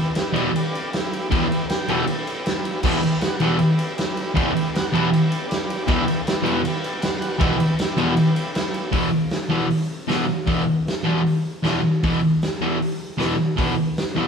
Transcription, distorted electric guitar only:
0.33 E2 B2 E3
1.31 E2 B2 E3
1.89 E2 B2 E3
2.84 E2 B2 E3
3.40 E2 B2 E3
4.34 E2 B2 E3
4.93 E2 B2 E3
5.87 E2 B2 E3
6.43 E2 B2 E3
7.39 E2 B2 E3
7.97 E2 B2 E3
8.92 E2 B2 E3
9.49 E2 B2 E3
10.07 E2 B2 E3
10.46 E2 B2 E3
11.04 E2 B2 E3
11.63 E2 B2 E3
12.03 E2 B2 E3
12.61 E2 B2 E3
13.18 E2 B2 E3
13.57 E2 B2 E3
14.15 E2 B2 E3

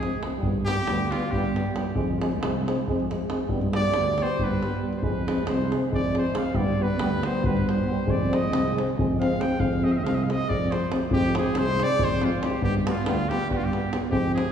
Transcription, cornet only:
Already playing: G#4
0.65 G4
1.11 F4
1.31 G4
3.75 D5
4.23 C5
4.44 B4
4.97 C5
5.04 B4
5.49 C5
5.95 D5
6.18 C5
6.37 F5
6.56 D5
6.83 B4
7.26 C5
7.47 B4
7.69 C5
8.11 D5
8.35 D#5
9.20 F5
9.41 G5
9.60 F5
9.84 D#5
9.92 F5
9.97 D#5
10.05 F5
10.15 D#5
10.23 F5
10.31 D#5
10.49 D5
10.71 C5
11.13 G4
11.38 G#4
11.58 C5
11.83 D5
12.04 C5
12.25 F4
12.43 G4
12.64 G4
12.90 F4
13.07 F4
13.29 G4
13.51 G4
13.57 F4
13.65 G4
14.10 G4
14.34 G#4

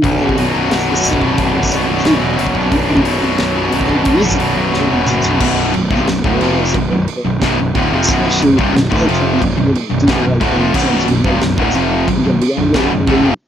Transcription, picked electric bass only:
0.04 B0
0.21 B0
0.39 B0
0.56 B0
0.73 B0
1.06 B0
1.22 B0
1.39 B0
1.55 B0
1.72 B0
1.88 B0
2.04 B0
2.22 E1
2.39 F#1
2.55 B1
2.72 B0
2.89 B0
3.06 B0
3.23 B0
3.40 B0
3.74 B0
3.90 B0
4.07 B0
4.23 B0
4.41 B0
4.57 B0
4.75 B0
4.91 E1
5.09 F#1
5.25 B1
5.41 B0
5.74 B0
5.91 C1
6.08 B0
6.24 D1
6.40 F1
6.74 B0
6.91 B0
7.25 B0
7.42 B0
7.59 B0
7.75 D1
7.92 F1
8.09 B0
8.43 B0
8.59 C1
8.76 B0
8.92 D1
9.09 F1
9.42 B0
9.59 B0
9.93 B0
10.07 B0
10.25 B0
10.41 D1
10.58 F1
10.74 B0
11.08 B0
11.24 C1
11.41 B0
11.58 D1
11.77 F1
12.08 B0
12.25 B0
12.58 B0
12.74 B0
12.93 B0
13.07 D1
13.24 F1

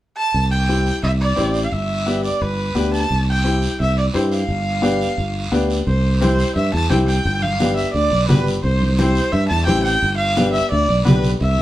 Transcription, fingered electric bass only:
0.34 C2
1.03 C2
1.38 A1
1.72 G1
2.42 G1
2.75 D2
3.11 C2
3.80 C2
4.15 G2
4.49 G1
5.18 G1
5.52 D2
5.87 C2
6.56 G2
6.74 E2
6.90 C2
7.25 G1
7.95 D2
8.11 B1
8.29 G1
8.64 C2
9.33 G2
9.51 E2
9.68 A1
10.02 G1
10.72 D2
10.89 B1
11.06 B1
11.41 C2

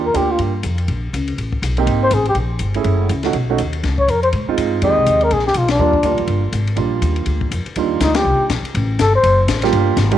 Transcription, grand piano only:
0.14 A#3 D4 F4 G4
1.78 A#3 C4 D#4 G4
2.75 A3 C#4 E4 G#4
3.24 A3 C#4 D#4 F#4
3.50 A3 C#4 D#4 F#4
4.49 G#3 C4 D#4 F4
4.83 G#3 C4 D#4 G4
5.79 G3 A#3 D4 F4
6.04 G3 A#3 D4 F4
6.76 G3 A#3 D4 F4
7.77 G3 A#3 D4 D#4 F4
9.63 G3 A#3 D4 F4 G4
10.12 G3 A#3 D4 F4 G4

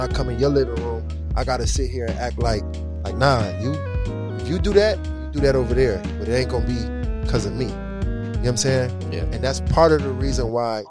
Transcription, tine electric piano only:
0.11 C#2
0.77 D#2
1.43 B1
1.76 E2
2.09 C#2
2.41 D#2
3.41 F#2
4.07 G#2
4.40 E2
4.73 D#2
5.06 C#2
5.38 C#2
5.93 D#2
6.04 D#2
6.70 C#2
7.36 A1
8.02 G#2
8.56 F#2
8.68 F#2
9.34 D#2
10.00 F#2
10.32 G#2

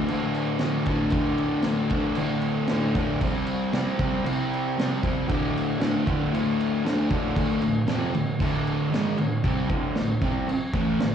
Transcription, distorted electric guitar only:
Already playing: D3
0.10 D2 A2 D3
0.61 D2 A2 D3
0.87 D2 A2 D3
1.12 D2 A2 D3
1.64 D2 A2 D3
1.90 D2 A2 D3
2.17 D2 A2 D3
2.69 D2 A2 D3
2.95 D2 A2 D3
3.21 C3 G3 C4
3.73 C3 G3 C4
3.99 C3 G3 C4
4.24 C3 G3 C4
4.76 C3 G3 C4
5.02 C3 G3 C4
5.27 D2 A2 D3
5.78 D2 A2 D3
6.06 D2 A2 D3
6.32 D2 A2 D3
6.84 D2 A2 D3
7.10 D2 A2 D3
7.35 D2 A2 D3
7.62 D2 A2
7.87 F2 C3 F3
8.14 D2 A2
8.39 D2 A2 D3
8.90 G#2 D#3 G#3
9.17 D2 A2
9.43 C3 G3 C4
9.69 D2 A2 D3
9.97 D2 A2
10.21 C3 G3 C4
10.48 muted distorted electric guitar stroke
10.74 A2 E3 A3
10.99 D2 A2

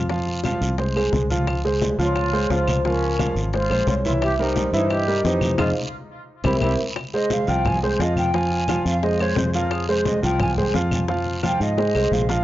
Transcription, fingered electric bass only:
Already playing: F2
0.61 C2
1.13 C#2
1.99 C#2
2.50 C#2
3.35 G#1
3.70 A#1
3.87 C2
4.73 G2
5.25 F2
5.59 F2
6.44 C2
6.62 C2
7.48 C2
7.99 F2
8.85 F2
9.37 F2
10.23 C2
10.74 F2
11.60 G#2
11.95 C2
12.12 A#1

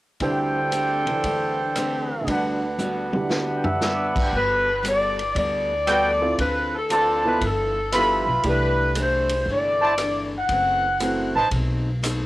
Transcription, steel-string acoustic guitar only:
0.20 D3 A3 C4 G4
0.71 D3 A3 C4 G4
1.24 D3 A3 C4 G4
1.76 D3 A3 C4 G4
2.27 D3 G3 B3 F#4
2.79 D3 G3 B3 F#4
3.29 D3 G3 B3 F#4
3.82 D3 G3 B3 F#4
4.32 G3 B3 F#4 A4
4.83 G3 B3 F#4 A4
5.35 G3 B3 F#4 A4
5.88 G3 B3 F#4 A4
6.39 D3 C4 F4 A4
6.89 D3 C4 F4 A4
7.42 G2 F3 B3 E4
7.94 G2 F3 B3 E4
8.44 C3 E3 A3 D4
8.95 C3 E3 A3 D4
9.48 C3 E3 A3 D4
9.99 C3 E3 A3 D4
10.49 F#2 E3 A3 C4
11.00 F#2 E3 A3 C4
11.52 B2 A3 C4 D#4
12.02 B2 A3 C4 D#4

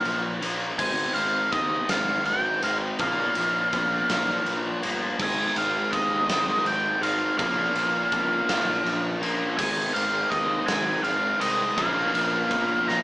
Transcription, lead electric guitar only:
Already playing: F5
0.78 G#5
1.14 F5
1.52 D#5
1.90 F5
2.26 G5
2.64 F5
3.01 F5
5.23 G#5
5.58 F5
5.92 D#5
6.67 G5
7.03 F5
7.38 F5
9.57 G#5
9.94 F5
10.30 D#5
10.66 G#5
11.04 F5
11.41 D#5
11.77 F5
12.88 A#5

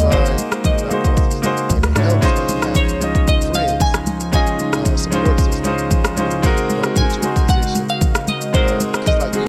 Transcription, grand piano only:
Already playing: A#3 D#4 F#4 G#4 A#4 C5
0.10 A#3 D#4 F#4 G#4 C5
0.89 A#3 D#4 F#4 G#4 C5
1.42 A#3 D#4 F#4 G#4 C5
1.95 A3 D4 E4 F#4 C#5
2.21 G#3 C#4 D#4 F4 C5
3.00 G#3 C#4 D#4 F4 D#5
4.32 G#3 C#4 D#4 F4 D#5
5.11 G#3 C#4 D#4 F4 C5
5.63 G#3 C#4 D#4 F4 C5
6.16 G#3 C#4 D#4 F4 C5
6.42 G#3 C4 D#4 F#4 A#4
7.21 G#3 C4 D#4 F#4 C5
8.53 G#3 C4 D#4 F#4 A#4
9.32 G#3 C4 D#4 F#4 G#4

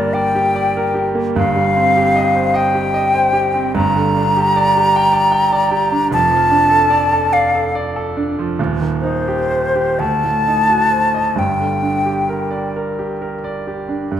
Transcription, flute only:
Already playing: D5
0.14 G5
1.37 F5
2.56 G5
3.76 A#5
6.13 A5
7.33 F5
9.01 C5
9.99 A5
11.39 G5

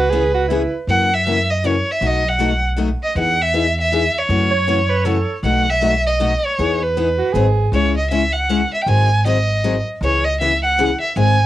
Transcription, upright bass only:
Already playing: C#2
0.87 F#2
2.01 B1
3.15 E2
4.29 F#2
5.43 B1
6.59 E2
7.34 G#1
7.72 C#2
8.86 G#1
10.01 C#2
11.16 G#1

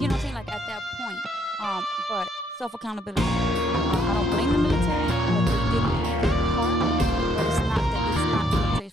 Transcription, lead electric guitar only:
0.48 F5
1.26 E5
1.64 D5
3.17 C#5
3.93 C5
4.73 A#4
5.10 C#5
6.25 D5
7.00 C5
7.76 A#4
8.16 D5

